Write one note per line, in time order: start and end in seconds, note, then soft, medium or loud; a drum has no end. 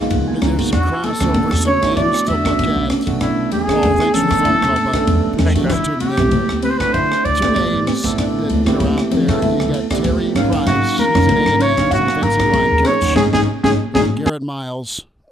0.00 0.53 G#3 medium
0.00 0.53 A#3 medium
0.00 0.54 B3 medium
0.00 0.14 D#4 medium
0.00 0.54 D#4 medium
0.00 0.54 F4 medium
0.10 0.24 C#2 medium
0.10 0.27 F#5 medium
0.10 kick medium
0.10 ride medium
0.10 high conga medium
0.28 0.41 G#5 medium
0.28 muted upright bass stroke soft
0.42 0.55 C#2 medium
0.42 0.59 C#4 medium
0.42 0.71 A#5 medium
0.42 cross-stick medium
0.42 ride medium
0.42 muted conga soft
0.58 0.72 G#3 medium
0.58 0.73 A#3 medium
0.58 0.73 B3 medium
0.58 0.73 D#4 medium
0.58 0.73 F#4 medium
0.58 kick medium
0.58 ride medium
0.72 0.86 E2 medium
0.72 0.90 D4 medium
0.72 1.05 F#4 medium
0.72 kick medium
0.72 cross-stick medium
0.72 ride medium
0.72 muted conga soft
1.04 1.65 A4 medium
1.04 muted upright bass stroke soft
1.04 ride medium
1.04 muted conga soft
1.04 high conga medium
1.20 1.32 D2 loud
1.20 1.77 A3 medium
1.20 1.78 B3 medium
1.20 1.78 C#4 medium
1.20 1.38 C#4 medium
1.20 1.78 D4 medium
1.20 1.78 F#4 medium
1.20 kick medium
1.20 cross-stick medium
1.20 ride medium
1.34 kick loud
1.34 ride medium
1.34 high conga medium
1.51 1.76 E2 medium
1.51 cross-stick medium
1.65 1.83 C#4 medium
1.65 1.95 C#5 medium
1.65 ride medium
1.82 2.39 A3 medium
1.82 2.39 B3 medium
1.82 2.40 D4 medium
1.82 2.40 E4 medium
1.82 2.40 F#4 medium
1.82 kick medium
1.82 cross-stick medium
1.82 ride medium
1.96 2.10 E3 medium
1.96 2.14 E4 medium
1.96 2.29 D5 medium
1.96 kick medium
1.96 ride soft
1.96 muted conga soft
2.14 cross-stick medium
2.28 2.52 E2 medium
2.28 2.90 E5 medium
2.28 ride medium
2.44 3.02 A3 medium
2.44 3.02 B3 medium
2.44 3.02 C#4 medium
2.44 2.62 D4 medium
2.44 3.02 D4 medium
2.44 3.03 F#4 medium
2.44 kick medium
2.44 cross-stick medium
2.44 ride medium
2.59 kick loud
2.59 ride medium
2.59 high conga medium
2.75 2.87 B1 medium
2.90 3.07 C#4 medium
2.90 muted upright bass stroke soft
2.90 cross-stick medium
2.90 ride medium
2.90 muted conga soft
3.06 3.42 B1 medium
3.06 3.63 A3 medium
3.06 3.64 B3 medium
3.06 3.64 C#4 medium
3.06 3.64 D4 medium
3.06 3.65 F#4 medium
3.06 kick medium
3.06 ride medium
3.21 3.38 D4 medium
3.21 3.50 E4 medium
3.21 kick medium
3.21 cross-stick medium
3.21 ride medium
3.21 muted conga soft
3.51 3.65 E2 medium
3.51 4.15 G#4 medium
3.51 ride medium
3.51 high conga medium
3.68 4.26 A3 medium
3.68 4.26 B3 medium
3.68 3.86 C#4 medium
3.68 4.26 C#4 medium
3.68 4.26 D4 medium
3.68 4.27 G#4 medium
3.68 kick medium
3.68 cross-stick medium
3.68 ride medium
3.83 3.96 E2 medium
3.83 kick loud
3.83 ride medium
3.83 high conga medium
4.00 cross-stick medium
4.13 4.31 C#4 medium
4.13 5.38 A4 loud
4.13 muted upright bass stroke soft
4.13 ride medium
4.13 low conga medium
4.30 4.63 E3 medium
4.30 4.88 A3 medium
4.30 4.88 B3 medium
4.30 4.88 C#4 medium
4.30 4.88 D4 medium
4.30 4.89 A4 medium
4.30 kick medium
4.30 cross-stick medium
4.30 ride medium
4.45 4.62 E4 medium
4.45 kick medium
4.45 ride medium
4.45 muted conga soft
4.45 high conga medium
4.62 4.73 E2 medium
4.62 cross-stick medium
4.76 ride medium
4.92 5.50 A3 medium
4.92 5.50 B3 medium
4.92 5.50 C#4 medium
4.92 5.10 D4 medium
4.92 5.51 D4 medium
4.92 5.51 A4 medium
4.92 muted upright bass stroke soft
4.92 kick medium
4.92 cross-stick medium
4.92 ride medium
5.07 5.21 E2 medium
5.07 kick loud
5.07 ride medium
5.07 high conga medium
5.24 muted upright bass stroke soft
5.24 high conga soft
5.38 5.52 E2 medium
5.38 5.55 C#4 medium
5.38 cross-stick medium
5.38 ride medium
5.38 low conga medium
5.55 5.69 A3 medium
5.55 5.70 B3 medium
5.55 5.70 C#4 medium
5.55 5.70 D4 medium
5.55 5.70 F#4 medium
5.55 kick medium
5.55 ride medium
5.55 low conga medium
5.69 5.83 D2 medium
5.69 5.86 D4 medium
5.69 5.99 E4 medium
5.69 kick medium
5.69 cross-stick medium
5.69 ride medium
5.69 muted conga soft
6.00 6.59 G4 medium
6.00 muted upright bass stroke soft
6.00 ride medium
6.00 muted conga soft
6.00 high conga medium
6.17 6.29 C2 medium
6.17 6.75 A3 medium
6.17 6.75 B3 medium
6.17 6.34 C4 medium
6.17 6.75 C4 medium
6.17 6.75 E4 medium
6.17 6.76 G4 medium
6.17 kick medium
6.17 cross-stick medium
6.17 ride medium
6.31 kick loud
6.31 ride medium
6.31 high conga medium
6.49 6.73 D2 medium
6.49 cross-stick medium
6.62 6.80 C4 medium
6.62 6.71 B4 medium
6.62 ride medium
6.70 6.79 C5 medium
6.77 7.37 A3 medium
6.77 7.37 C4 medium
6.77 7.37 D4 medium
6.77 7.37 E4 medium
6.77 7.38 F#4 medium
6.77 6.94 B4 medium
6.77 kick medium
6.77 cross-stick medium
6.77 ride medium
6.93 7.07 D3 medium
6.93 7.11 E4 medium
6.93 7.26 C5 medium
6.93 kick medium
6.93 ride medium
6.93 muted conga soft
7.12 cross-stick medium
7.25 7.49 D2 medium
7.25 7.87 D5 medium
7.25 ride soft
7.42 7.99 A3 medium
7.42 7.99 B3 medium
7.42 7.99 C4 medium
7.42 7.59 D4 medium
7.42 8.00 E4 medium
7.42 8.00 G4 medium
7.42 kick medium
7.42 cross-stick medium
7.42 ride medium
7.56 kick loud
7.56 ride medium
7.56 high conga medium
7.73 7.84 A1 medium
7.87 8.04 C4 medium
7.87 muted upright bass stroke soft
7.87 cross-stick medium
7.87 ride medium
7.87 muted conga soft
8.04 8.39 A1 medium
8.04 8.61 A3 medium
8.04 8.61 B3 medium
8.04 8.61 C4 medium
8.04 8.62 E4 medium
8.04 8.62 A4 loud
8.04 kick medium
8.04 ride medium
8.18 8.36 D4 medium
8.18 kick medium
8.18 cross-stick medium
8.18 ride medium
8.18 muted conga soft
8.49 8.63 D2 medium
8.49 ride medium
8.49 muted conga soft
8.49 high conga medium
8.66 9.23 A3 medium
8.66 9.23 B3 medium
8.66 9.24 C4 medium
8.66 8.84 C4 medium
8.66 9.24 E4 medium
8.66 9.24 G4 medium
8.66 kick medium
8.66 cross-stick medium
8.66 ride medium
8.80 8.94 D2 medium
8.80 kick loud
8.80 ride medium
8.80 high conga medium
8.98 cross-stick medium
9.11 9.28 C4 medium
9.11 muted upright bass stroke soft
9.11 ride medium
9.11 low conga medium
9.28 9.62 D3 medium
9.28 9.85 A3 medium
9.28 9.85 B3 medium
9.28 9.86 C4 medium
9.28 9.86 E4 medium
9.28 9.86 A4 loud
9.28 kick medium
9.28 cross-stick medium
9.28 ride medium
9.42 9.59 E4 medium
9.42 kick medium
9.42 ride medium
9.42 muted conga soft
9.42 high conga medium
9.60 9.71 D2 medium
9.60 cross-stick medium
9.74 ride medium
9.90 10.36 A3 medium
9.90 10.36 B3 medium
9.90 10.36 C4 medium
9.90 10.08 D4 medium
9.90 10.36 E4 medium
9.90 10.37 G4 medium
9.90 muted upright bass stroke soft
9.90 kick medium
9.90 cross-stick medium
9.90 ride medium
10.04 10.18 D2 medium
10.04 kick loud
10.04 ride medium
10.04 high conga medium
10.21 muted upright bass stroke soft
10.35 10.48 G#1 medium
10.35 11.08 F#3 medium
10.35 11.08 A#3 medium
10.35 10.53 C#4 medium
10.35 11.09 C#4 medium
10.35 11.09 D#4 medium
10.35 11.09 F5 loud
10.35 cross-stick medium
10.35 ride medium
10.35 muted conga soft
10.52 kick medium
10.52 ride medium
10.66 10.80 G#1 medium
10.66 10.84 D#4 medium
10.66 10.96 F#4 medium
10.66 kick medium
10.66 cross-stick medium
10.66 ride medium
10.66 muted conga soft
10.98 11.63 A#4 medium
10.98 muted upright bass stroke soft
10.98 ride medium
10.98 muted conga soft
10.98 high conga medium
11.15 11.26 F#1 medium
11.15 11.72 F#3 medium
11.15 11.72 A#3 medium
11.15 11.32 C#4 medium
11.15 11.73 C#4 medium
11.15 11.73 D#4 medium
11.15 11.73 F4 medium
11.15 kick medium
11.15 cross-stick medium
11.15 ride medium
11.29 kick loud
11.29 ride medium
11.29 high conga medium
11.46 11.70 G#1 medium
11.46 cross-stick medium
11.59 11.76 C#4 medium
11.59 11.92 C#5 loud
11.59 ride medium
11.77 12.34 F#3 medium
11.77 12.34 A#3 medium
11.77 12.35 C#4 medium
11.77 12.35 D#4 medium
11.77 12.35 F5 medium
11.77 kick medium
11.77 cross-stick medium
11.77 ride medium
11.91 12.04 G#2 medium
11.91 12.24 F#4 medium
11.91 12.08 F5 medium
11.91 kick medium
11.91 ride medium
12.08 cross-stick medium
12.22 12.46 G#1 medium
12.22 12.88 A#4 loud
12.22 ride medium
12.39 12.96 F#3 medium
12.39 12.96 A#3 medium
12.39 12.97 C#4 medium
12.39 12.56 D#4 medium
12.39 12.97 D#4 medium
12.39 12.97 G#4 medium
12.39 kick medium
12.39 cross-stick medium
12.39 ride medium
12.53 kick loud
12.53 ride medium
12.53 high conga medium
12.71 12.81 D#2 medium
12.84 13.01 C#4 medium
12.84 13.15 C#5 loud
12.84 muted upright bass stroke soft
12.84 cross-stick medium
12.84 ride medium
12.84 muted conga soft
13.01 13.13 D#2 medium
13.01 13.15 F#3 medium
13.01 13.16 A#3 medium
13.01 13.15 C#4 medium
13.01 13.15 D#4 medium
13.01 13.16 F#4 medium
13.01 kick medium
13.01 ride medium
13.16 13.28 G#1 medium
13.16 13.27 G#3 medium
13.16 13.27 C#4 medium
13.16 13.26 D#4 medium
13.16 13.27 D#4 medium
13.16 13.24 G#4 medium
13.16 kick medium
13.16 snare medium
13.16 high conga medium
13.33 13.43 G#1 medium
13.33 13.42 G#3 medium
13.33 13.42 C#4 medium
13.33 13.42 D#4 medium
13.33 13.40 G#4 medium
13.33 kick medium
13.33 snare medium
13.33 high conga medium
13.63 13.74 G#1 medium
13.63 13.73 G#3 medium
13.63 13.72 C#4 medium
13.63 13.73 C#4 medium
13.63 13.73 D#4 medium
13.63 13.70 G#4 medium
13.63 kick medium
13.63 snare medium
13.63 high conga loud
13.94 14.05 G#1 medium
13.94 14.04 G#3 medium
13.94 14.04 C#4 medium
13.94 14.04 D#4 medium
13.94 14.01 G#4 medium
13.94 kick medium
13.94 snare medium
13.94 high conga loud
14.26 14.30 G#1 medium
14.26 14.30 G#3 medium
14.26 14.30 C#4 medium
14.26 14.30 D#4 medium
14.26 14.30 G#4 medium
14.26 kick medium
14.26 snare medium
14.26 high conga medium